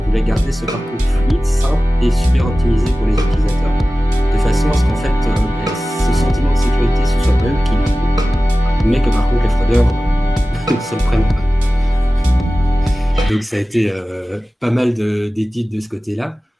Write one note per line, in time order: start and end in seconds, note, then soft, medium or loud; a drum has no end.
0.00 13.30 E3 medium
0.00 13.30 B3 medium
0.00 13.30 D4 medium
0.00 13.30 G4 medium
0.00 13.30 F#5 medium
0.05 0.33 D1 medium
0.36 0.50 E1 medium
0.36 kick loud
0.36 closed hi-hat medium
0.68 cross-stick medium
0.99 2.21 E1 loud
0.99 closed hi-hat medium
1.15 mid tom medium
1.30 kick loud
1.60 closed hi-hat medium
2.24 2.38 B1 medium
2.24 closed hi-hat medium
2.39 kick medium
2.39 mid tom medium
2.55 2.83 E1 loud
2.86 3.77 E1 medium
2.86 kick loud
2.86 closed hi-hat medium
3.18 cross-stick medium
3.34 kick loud
3.48 closed hi-hat medium
3.80 4.71 E1 loud
3.80 kick loud
4.12 closed hi-hat medium
4.73 4.88 B1 loud
4.73 closed hi-hat medium
4.90 kick medium
5.05 5.33 D1 medium
5.36 5.50 E1 medium
5.36 kick loud
5.36 closed hi-hat medium
5.67 cross-stick loud
5.99 7.21 E1 loud
5.99 closed hi-hat medium
6.16 mid tom medium
6.30 kick loud
6.62 closed hi-hat medium
7.23 7.38 B1 loud
7.23 closed hi-hat medium
7.39 kick medium
7.39 mid tom medium
7.55 7.83 E1 loud
7.86 8.77 E1 medium
7.86 kick loud
7.86 closed hi-hat medium
8.18 cross-stick loud
8.34 kick loud
8.49 closed hi-hat medium
8.80 9.71 E1 loud
8.80 kick loud
9.12 closed hi-hat medium
9.74 9.88 B1 medium
9.74 closed hi-hat medium
9.90 kick medium
10.05 10.33 D1 medium
10.36 10.50 E1 medium
10.36 kick loud
10.36 closed hi-hat medium
10.67 cross-stick loud
10.99 12.21 E1 loud
10.99 closed hi-hat medium
11.16 mid tom medium
11.30 kick loud
11.61 closed hi-hat medium
12.24 12.38 B1 loud
12.24 closed hi-hat medium
12.40 kick medium
12.40 mid tom medium
12.55 12.83 E1 loud
12.87 13.30 E1 medium
12.87 kick loud
12.87 closed hi-hat medium
13.18 cross-stick medium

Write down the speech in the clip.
voulait garder ce parcours fluide, simple et super optimisé pour les utilisateurs de façon à ce qu'en fait, euh, ben, ce sentiment de sécurité, ce soit pas eux qui le vivent, mais que par contre, les fraudeurs euh, se le prennent en plein. Donc, ça a été euh, pas mal d'études de, ce côté-là